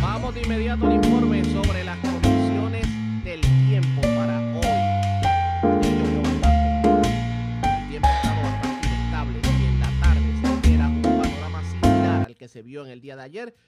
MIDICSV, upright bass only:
0, 0, Header, 1, 3, 480
1, 0, Start_track
1, 0, Tempo, 600601
1, 1303, Time_signature, 4, 2, 24, 8
1, 9786, End_track
2, 0, Start_track
2, 0, Title_t, "Upright bass"
2, 0, Program_c, 0, 32
2, 23, Note_on_c, 0, 34, 60
2, 177, Note_off_c, 0, 34, 0
2, 182, Note_on_c, 0, 32, 58
2, 332, Note_off_c, 0, 32, 0
2, 341, Note_on_c, 0, 38, 72
2, 807, Note_off_c, 0, 38, 0
2, 821, Note_on_c, 0, 39, 91
2, 1287, Note_off_c, 0, 39, 0
2, 1307, Note_on_c, 0, 41, 82
2, 1770, Note_off_c, 0, 41, 0
2, 1779, Note_on_c, 0, 43, 91
2, 2246, Note_off_c, 0, 43, 0
2, 2259, Note_on_c, 0, 45, 78
2, 2558, Note_off_c, 0, 45, 0
2, 2740, Note_on_c, 0, 48, 99
2, 3206, Note_off_c, 0, 48, 0
2, 3215, Note_on_c, 0, 46, 78
2, 3683, Note_off_c, 0, 46, 0
2, 3694, Note_on_c, 0, 43, 87
2, 4162, Note_off_c, 0, 43, 0
2, 4172, Note_on_c, 0, 41, 71
2, 4641, Note_off_c, 0, 41, 0
2, 4652, Note_on_c, 0, 39, 83
2, 5121, Note_off_c, 0, 39, 0
2, 5139, Note_on_c, 0, 38, 86
2, 5605, Note_off_c, 0, 38, 0
2, 5619, Note_on_c, 0, 34, 91
2, 6084, Note_off_c, 0, 34, 0
2, 6100, Note_on_c, 0, 31, 86
2, 6398, Note_off_c, 0, 31, 0
2, 6583, Note_on_c, 0, 32, 89
2, 6879, Note_off_c, 0, 32, 0
2, 7057, Note_on_c, 0, 34, 82
2, 7523, Note_off_c, 0, 34, 0
2, 7539, Note_on_c, 0, 36, 85
2, 8005, Note_off_c, 0, 36, 0
2, 8024, Note_on_c, 0, 38, 80
2, 8487, Note_off_c, 0, 38, 0
2, 8502, Note_on_c, 0, 39, 97
2, 8967, Note_off_c, 0, 39, 0
2, 8984, Note_on_c, 0, 41, 82
2, 9447, Note_off_c, 0, 41, 0
2, 9461, Note_on_c, 0, 43, 97
2, 9786, Note_off_c, 0, 43, 0
2, 9786, End_track
3, 0, Start_track
3, 0, Title_t, "Muted upright bass strokes"
3, 2579, Note_on_c, 9, 29, 34
3, 2659, Note_off_c, 9, 29, 0
3, 6421, Note_on_c, 9, 29, 34
3, 6501, Note_off_c, 9, 29, 0
3, 6908, Note_on_c, 9, 29, 43
3, 6988, Note_off_c, 9, 29, 0
3, 9786, End_track
0, 0, End_of_file